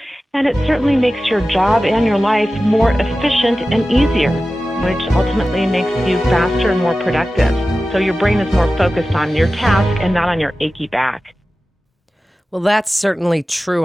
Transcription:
0.53 double bass section G#1, cello section G#2, trombone section D#3 G#3, string section G#3 G#4 D#5, french horn section D#4, trumpet B4, viola section B4, violin section B4 D#5 G#5, taiko
0.82 double bass section G#1, cello section G#2, violin section B4
1.12 viola section C#5
1.39 double bass section G#1, cello section G#2, violin section B4, viola section B4, taiko
1.67 double bass section G#1, cello section G#2, trombone section D#3 G#3, french horn section C#4, viola section A#4, violin section B4, trumpet B4
1.95 double bass section G#1, cello section G#2, violin section B4
2.25 viola section G#4
2.52 double bass section G#1, cello section G#2, violin section B4
2.81 double bass section E1, cello section E2, trombone section E3 G#3, french horn section B3, string section B3 E5, violin section B4 E5, viola section B4, trumpet B4, taiko
3.09 double bass section E1, cello section E2, violin section B4, viola section C#5
3.39 viola section B4
3.66 double bass section E1, cello section E2, viola section G#4, violin section B4
3.96 double bass section E1, cello section E2, trombone section E3 G#3, french horn section E4, trumpet B4, violin section B4, taiko
4.24 double bass section E1, cello section E2, violin section B4
4.53 viola section C#5
4.82 double bass section E1, cello section E2, violin section B4
5.10 double bass section B1, cello section B2, trombone section D#3 F#3, french horn section D#4, string section F#4 B4 D#5, trumpet B4, viola section B4, violin section B4 D#5 F#5, taiko
5.39 double bass section B1, cello section B2, violin section B4
5.67 viola section F#4, french horn section G#4
5.96 double bass section B1, cello section B2, viola section A#4, violin section B4
6.24 double bass section B1, cello section B2, trombone section D#3 F#3, french horn section F#4, viola section B4, violin section B4, trumpet B4, taiko
6.53 double bass section B1, cello section B2, violin section B4, viola section C#5
6.83 viola section D#5
7.10 double bass section B1, cello section B2, viola section B4, violin section B4
7.38 double bass section A#1, cello section A#2, trombone section D#3 G3, string section A#3 G4 A#4, french horn section E4, viola section G4, trumpet A#4, violin section D#5 G5, taiko, cymbal swell
7.67 double bass section A#1, cello section A#2, violin section D#5, taiko low
7.95 french horn section D#4
8.24 double bass section A#1, cello section A#2, violin section D#5, taiko low
8.51 double bass section A#1, cello section A#2, trombone section D#3 G3, trumpet A#4, violin section D#5, taiko
8.79 double bass section A#1, cello section A#2, violin section D#5, taiko low-mid
9.10 taiko low-mid
9.38 double bass section A#1, cello section A#2, violin section D#5, taiko low
9.66 double bass section G#1, cello section G#2, trombone section D#3 G#3, string section D#4 G#4 B4 D#5, viola section G#4, french horn section G#4, trumpet B4, violin section B4 G#5, taiko low, impact

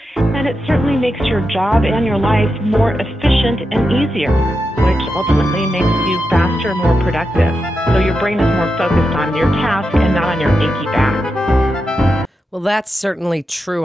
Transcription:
0.16 upright piano A1 A2 E3 A3 C4 A4, double bass A1
0.69 double bass E1, upright piano E1 E2 E3 A3 C4 A4
1.20 upright piano G1 G2 G3 A3 D4 A4, double bass G1
1.71 double bass D2, upright piano D2 D3 G3 A3 D4 A4
1.97 double bass F#1
2.04 upright piano F1
2.09 upright piano F#1
2.16 upright piano G1
2.22 double bass G#1, upright piano G#1 G#2 E3 G#3 B3 G#4
2.74 double bass G#1, upright piano G#1 G#2 E3 G#3 B3 G#4
3.24 double bass C2, upright piano C2 C3 E3 G3 C4 G4
3.75 double bass G1, upright piano G1 G2 E3 G3 C4 G4
4.26 double bass C2, upright piano C2 C3 E3 A3 C4 A4, violin section A5
4.77 upright piano C2 C3 E3 A3 C4 A4, double bass C2, violin section B5
5.03 violin section C6
5.28 double bass D2, upright piano D2 D3 F3 D4 E4 A4, violin section D6
5.79 upright piano A1 A2 F3 D4 E4 A4, double bass A1, violin section C6
6.31 double bass E2, upright piano E2 E3 A3 B3 A4, violin section B5
6.83 upright piano B1 B2 E3 A3 B3 A4, double bass B1, violin section A5
7.34 double bass E2, upright piano E2 E3 G#3 B3 G#4, violin section G#5
7.63 bandoneon F5 A5
7.76 bandoneon E5 G#5
7.86 double bass B1, upright piano B1 B2 E3 G#3 B3 G#4
8.15 bandoneon C5 E5
8.38 upright piano A1 A2 E3 A3 C4 A4, double bass A1, bandoneon C5 E5
8.79 bandoneon B4 D5
8.90 upright piano E1 E2 E3 A3 C4 A4, double bass E1
9.17 bandoneon A4 C5
9.32 bandoneon A4 D5
9.42 double bass G1, upright piano G1 G2 G3 A3 D4 A4
9.69 bandoneon D5 F5
9.82 bandoneon C5 E5
9.89 bandoneon D5
9.93 double bass D2, upright piano D2 D3 G3 A3 D4 A4, bandoneon C5 E5
10.21 bandoneon B4 D5
10.45 double bass G#1, upright piano G#1 G#2 E3 G#3 B3 G#4, bandoneon B4 D5
10.85 bandoneon A4 C5
10.96 double bass G#1, upright piano G#1 G#2 E3 G#3 B3 G#4
11.24 bandoneon G#4 B4
11.35 bandoneon G4 C5
11.48 double bass C2, upright piano C2 C3 E3 G3 C4 G4
11.74 bandoneon F5 A5
11.86 bandoneon E5 G5
11.98 double bass G1, upright piano G1 G2 E3 G3 C4 G4

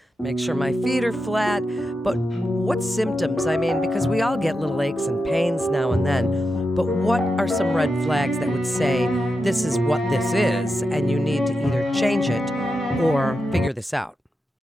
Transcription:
0.19 grand piano B2
0.52 grand piano F#3
0.84 grand piano B3
1.13 grand piano D4
1.46 grand piano F#4
1.78 grand piano D4
2.09 grand piano A#2
2.41 grand piano F#3
2.73 grand piano A#3
3.06 grand piano C#4
3.37 grand piano F#4 D5
3.52 grand piano E5
3.69 grand piano C#4 F#5
4.01 grand piano C#3
4.33 grand piano G3
4.65 grand piano E4
4.96 grand piano G4
5.27 grand piano C#5
5.59 grand piano G4
5.91 grand piano F#2
6.23 grand piano C#3
6.55 grand piano F#3
6.87 cello F#3, grand piano A#3
7.19 grand piano C#4 F#5
7.50 grand piano A#3 E5, cello C#4
7.82 grand piano B2, cello D4
8.14 grand piano F#3
8.45 grand piano B2, cello B3
8.75 grand piano F#3
9.08 grand piano B2
9.42 cello A3
9.71 grand piano A#2, cello A#3
10.03 grand piano F#3
10.34 grand piano A#2
10.66 grand piano F#3, cello F#3
10.99 grand piano A#2
11.31 cello C#4
11.63 grand piano C#3, cello C#4
11.94 grand piano G3
12.27 grand piano C#3, cello B3
12.58 grand piano G3
12.90 grand piano C#3
13.23 cello A3
13.53 grand piano F#2, cello A#3

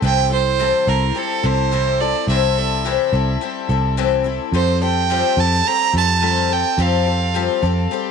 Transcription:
0.02 picked electric bass C2, twelve-string acoustic guitar C3 E3 G3 C4 E4 A4, fiddle G5
0.30 twelve-string acoustic guitar G3 C4 E4 A4, fiddle C5
0.59 twelve-string acoustic guitar C3 E3 G3 C4 E4 A4
0.87 picked electric bass C2, twelve-string acoustic guitar G3 C4 E4 A4, fiddle A#4
1.15 twelve-string acoustic guitar G3 C4 E4 A4, fiddle A4
1.43 picked electric bass C2, twelve-string acoustic guitar G3 C4 E4 A4, fiddle C5
1.72 twelve-string acoustic guitar C3 E3 G3 C4 E4 A4
2.00 twelve-string acoustic guitar G3 C4 E4 A4, fiddle D5
2.27 picked electric bass C2, twelve-string acoustic guitar C3 E3 G3 C4 E4 A4, fiddle E5
2.57 twelve-string acoustic guitar G3 C4 E4 A4
2.84 twelve-string acoustic guitar C3 E3 G3 C4 E4 A4
3.13 picked electric bass C2, twelve-string acoustic guitar G3 C4 E4 A4
3.41 twelve-string acoustic guitar G3 C4 E4 A4
3.69 picked electric bass C2, twelve-string acoustic guitar G3 C4 E4 A4
3.97 twelve-string acoustic guitar C3 E3 G3 C4 E4 A4
4.24 twelve-string acoustic guitar G3 C4 E4 A4
4.52 picked electric bass F2, twelve-string acoustic guitar F3 G3 C4 G4 A4, fiddle C5
4.82 twelve-string acoustic guitar C4 G4 A4, fiddle G5
5.10 twelve-string acoustic guitar F3 G3 C4 G4 A4
5.37 picked electric bass F2, twelve-string acoustic guitar C4 G4 A4, fiddle A5
5.65 twelve-string acoustic guitar G3 C4 G4 A4, fiddle A#5
5.94 picked electric bass F2, twelve-string acoustic guitar C4 G4 A4, fiddle A5
6.21 twelve-string acoustic guitar F3 G3 C4 G4 A4
6.50 twelve-string acoustic guitar C4 G4 A4, fiddle G5
6.78 picked electric bass F2, twelve-string acoustic guitar F3 G3 C4 G4 A4, fiddle F5
7.06 twelve-string acoustic guitar C4 G4 A4
7.34 twelve-string acoustic guitar F3 G3 C4 G4 A4
7.63 picked electric bass F2, twelve-string acoustic guitar C4 G4 A4
7.91 twelve-string acoustic guitar G3 C4 G4 A4

